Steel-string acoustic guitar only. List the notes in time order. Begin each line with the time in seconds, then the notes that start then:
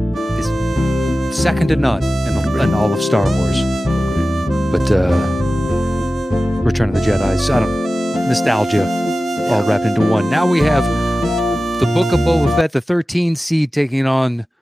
Already playing: A3 D4 E4 A4
0.14 A3 D4 E4 A4
0.75 C3 E3 G3 C4 E4 C5
1.07 G3 C4 E4
1.36 C3 E3 G3 C4 E4 C5
1.68 G3 C4 E4 C5
1.99 G3 C4 E4 C5
2.30 G3 C4 E4 C5
2.61 C3 E3 G3 C4 E4 C5
3.22 C3 E3 G3 C4 E4 C5
3.53 G3 C4 E4 C5
3.84 C3 E3 G3 C4 E4 C5
4.15 G3 C4 E4 C5
4.46 G3 C4 E4 C5
4.76 G3 C4 E4 C5
5.07 C3 E3 G3 C4 E4 C5
5.68 F3 A3 C4 F4 C5
6.00 C4 F4 C5
6.30 F3 A3 C4 F4 C5
6.61 C4 F4 C5
6.92 A3 C4 F4 C5
7.22 C4 F4 C5
7.53 F3 A3 C4 F4 C5
8.13 F3 A3 C4 F4 C5
8.44 C4 F4 C5
8.75 F3 A3 C4 F4 C5
9.05 C4 F4 C5
9.36 A3 C4 F4 C5
9.67 C4 F4 C5
9.99 F3 A3 C4 F4 C5
10.60 A#2 F3 A#3 D4 F4 A#4
10.90 A#3 D4 F4 A#4
11.21 A#2 F3 A#3 D4 F4 A#4
11.51 A#3 D4 F4 A#4
11.82 A#3 D4 F4 A#4
12.13 A#3 D4 F4 A#4
12.43 A#2 F3 A#3 D4 F4 A#4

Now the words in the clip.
is second to none in, Agreed. in all of Star Wars. Agreed. But uh, Return of the Jedi is, I don't know, nostalgia all wrapped into one. Now we have the Book of Boba Fett, the 13 seed, taking on